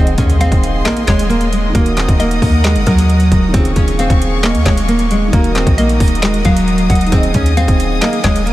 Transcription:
Already playing: 808-style bass D#1, grand piano D#3 D#4 G#4, nylon-string guitar C4, string section G#4 D#5 C6, impact
0.01 grand piano D#5
0.07 closed hi-hat
0.18 808-style bass D#2, nylon-string guitar C#4, kick, closed hi-hat
0.30 closed hi-hat
0.40 nylon-string guitar C4, synth pluck F5, closed hi-hat
0.52 808-style bass D#1, kick, closed hi-hat
0.63 closed hi-hat
0.85 nylon-string guitar A#3, synth pluck D#5, snare, clap, closed hi-hat
0.97 closed hi-hat
1.07 808-style bass D#1, nylon-string guitar G#3, synth pluck C#5, kick, snare, clap, closed hi-hat
1.19 closed hi-hat
1.29 nylon-string guitar A#3, closed hi-hat
1.41 closed hi-hat
1.53 nylon-string guitar G#3, closed hi-hat
1.69 grand piano D#3 D#4
1.75 808-style bass D#1, nylon-string guitar A#3, grand piano F#4, string section A#4 F#5 D#6, kick, closed hi-hat
1.80 grand piano A#4
1.86 closed hi-hat
1.97 nylon-string guitar C4, snare, clap, closed hi-hat
2.08 808-style bass D#1, kick, closed hi-hat
2.20 nylon-string guitar A#3, synth pluck D#5, closed hi-hat
2.31 closed hi-hat
2.42 808-style bass D#2, kick, open hi-hat
2.64 nylon-string guitar G#3, snare, clap, closed hi-hat
2.76 808-style bass F#1, closed hi-hat
2.87 808-style bass D#2, nylon-string guitar F#3, synth pluck A#4, kick, closed hi-hat
2.98 closed hi-hat
3.10 closed hi-hat
3.20 closed hi-hat
3.32 808-style bass D#1, kick, closed hi-hat
3.48 grand piano C#3 D#3
3.54 808-style bass D#1, nylon-string guitar C4, grand piano F4, string section G#4 F5 C#6, kick, closed hi-hat
3.59 grand piano G#4
3.65 closed hi-hat
3.76 808-style bass D#1, nylon-string guitar C#4, kick, closed hi-hat
3.88 closed hi-hat
3.99 nylon-string guitar C4, synth pluck F5, closed hi-hat
4.10 808-style bass D#1, kick, closed hi-hat
4.22 closed hi-hat
4.43 nylon-string guitar A#3, synth pluck D#5, snare, clap, closed hi-hat
4.55 808-style bass D#2, closed hi-hat
4.66 808-style bass D#1, nylon-string guitar G#3, synth pluck C#5, kick, snare, clap, closed hi-hat
4.77 closed hi-hat
4.88 nylon-string guitar A#3, closed hi-hat
4.99 closed hi-hat
5.11 nylon-string guitar G#3, closed hi-hat
5.28 grand piano D#3 D#4
5.33 808-style bass D#1, nylon-string guitar A#3, string section F#4 A#4 D#5 D#6, grand piano F#4, kick, closed hi-hat
5.39 grand piano A#4
5.44 closed hi-hat
5.55 nylon-string guitar C4, snare, clap, closed hi-hat
5.67 808-style bass A#1, kick, closed hi-hat
5.78 nylon-string guitar A#3, synth pluck D#5, closed hi-hat
5.89 closed hi-hat
6.00 808-style bass D#1, kick, closed hi-hat, open hi-hat
6.08 closed hi-hat
6.15 closed hi-hat
6.22 nylon-string guitar G#3, snare, clap, closed hi-hat
6.34 closed hi-hat
6.45 808-style bass D#1, nylon-string guitar F#3, synth pluck F5, kick, closed hi-hat
6.57 closed hi-hat
6.68 closed hi-hat
6.78 closed hi-hat
6.90 808-style bass D#1, synth pluck F#5, kick, closed hi-hat
6.95 closed hi-hat
7.01 closed hi-hat
7.07 grand piano D#3 D#4, closed hi-hat
7.12 808-style bass D#1, nylon-string guitar C4, string section G#4 G#5, grand piano G#4, kick, closed hi-hat
7.18 grand piano D#5
7.23 closed hi-hat
7.34 808-style bass D#2, nylon-string guitar C#4, kick, closed hi-hat
7.46 closed hi-hat
7.57 nylon-string guitar C4, synth pluck F5, closed hi-hat
7.68 808-style bass D#1, kick, closed hi-hat
7.80 closed hi-hat
8.02 nylon-string guitar A#3, synth pluck D#5, snare, clap, closed hi-hat
8.13 closed hi-hat
8.24 808-style bass D#1, nylon-string guitar G#3, synth pluck C#5, kick, snare, clap, closed hi-hat
8.36 closed hi-hat
8.46 nylon-string guitar A#3, closed hi-hat

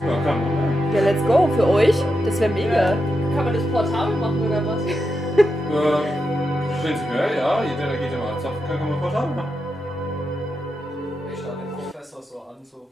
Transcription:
Already playing: analog synth pad F#2 E4 G4 B4 G5, synth drone F#2 C#3, synth texture B4
4.59 analog synth pad F#5
10.44 synth drone F#2 C#3, synth texture A4

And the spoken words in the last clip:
Ja, kein Problem. Ja, let's go. Für euch? Das wäre mega. Ja, kann man das portabel machen oder was? Äh, prinzipiell, ja, jeder Energie, die man anzapfen kann, kann man portabel machen. Ich starte den Professor so an, so.